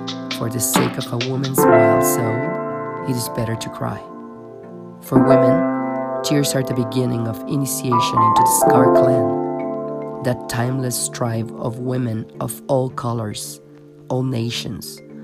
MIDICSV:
0, 0, Header, 1, 3, 480
1, 0, Start_track
1, 0, Tempo, 895522
1, 874, Time_signature, 4, 2, 24, 8
1, 7937, End_track
2, 0, Start_track
2, 0, Title_t, "Upright piano"
2, 0, Program_c, 0, 0
2, 0, Control_c, 0, 64, 127
2, 0, Note_on_c, 0, 48, 73
2, 0, Note_on_c, 0, 60, 65
2, 0, Note_on_c, 0, 64, 58
2, 0, Note_on_c, 0, 71, 83
2, 838, Note_off_c, 0, 48, 0
2, 845, Note_on_c, 0, 50, 70
2, 851, Note_off_c, 0, 60, 0
2, 863, Note_off_c, 0, 64, 0
2, 872, Note_on_c, 0, 60, 65
2, 877, Note_off_c, 0, 71, 0
2, 882, Control_c, 0, 64, 0
2, 898, Note_on_c, 0, 65, 61
2, 923, Note_on_c, 0, 76, 76
2, 984, Control_c, 0, 64, 127
2, 2758, Note_off_c, 0, 50, 0
2, 2764, Note_on_c, 0, 48, 75
2, 2772, Note_off_c, 0, 60, 0
2, 2785, Note_off_c, 0, 65, 0
2, 2790, Note_on_c, 0, 60, 62
2, 2797, Note_off_c, 0, 76, 0
2, 2800, Control_c, 0, 64, 0
2, 2815, Note_on_c, 0, 71, 59
2, 2841, Note_on_c, 0, 76, 78
2, 2896, Control_c, 0, 64, 127
2, 3996, Note_off_c, 0, 76, 0
2, 4242, Note_on_c, 0, 86, 52
2, 4246, Note_on_c, 0, 83, 39
2, 4367, Note_off_c, 0, 86, 0
2, 4369, Note_off_c, 0, 83, 0
2, 4376, Note_on_c, 0, 84, 69
2, 4378, Note_on_c, 0, 81, 51
2, 4472, Note_off_c, 0, 84, 0
2, 4474, Note_off_c, 0, 81, 0
2, 4482, Note_on_c, 0, 81, 70
2, 4607, Note_off_c, 0, 81, 0
2, 4615, Note_on_c, 0, 79, 59
2, 4619, Note_on_c, 0, 76, 46
2, 4644, Note_on_c, 0, 50, 67
2, 4678, Note_off_c, 0, 48, 0
2, 4686, Note_off_c, 0, 60, 0
2, 4694, Note_on_c, 0, 60, 66
2, 4703, Note_off_c, 0, 71, 0
2, 4722, Control_c, 0, 64, 0
2, 4744, Note_on_c, 0, 65, 63
2, 4787, Note_off_c, 0, 76, 0
2, 4795, Note_on_c, 0, 76, 75
2, 4831, Control_c, 0, 64, 127
2, 4840, Note_off_c, 0, 79, 0
2, 6816, Note_off_c, 0, 50, 0
2, 6866, Note_off_c, 0, 60, 0
2, 6916, Note_off_c, 0, 65, 0
2, 6967, Note_off_c, 0, 76, 0
2, 7937, End_track
3, 0, Start_track
3, 0, Title_t, "Drums"
3, 41, Note_on_c, 9, 82, 41
3, 94, Note_off_c, 9, 82, 0
3, 165, Note_on_c, 9, 42, 52
3, 165, Note_on_c, 9, 82, 42
3, 219, Note_off_c, 9, 42, 0
3, 219, Note_off_c, 9, 82, 0
3, 394, Note_on_c, 9, 82, 60
3, 405, Note_on_c, 9, 38, 83
3, 448, Note_off_c, 9, 82, 0
3, 459, Note_off_c, 9, 38, 0
3, 538, Note_on_c, 9, 82, 36
3, 592, Note_off_c, 9, 82, 0
3, 646, Note_on_c, 9, 42, 64
3, 646, Note_on_c, 9, 82, 43
3, 700, Note_off_c, 9, 42, 0
3, 700, Note_off_c, 9, 82, 0
3, 771, Note_on_c, 9, 82, 46
3, 825, Note_off_c, 9, 82, 0
3, 7937, End_track
0, 0, End_of_file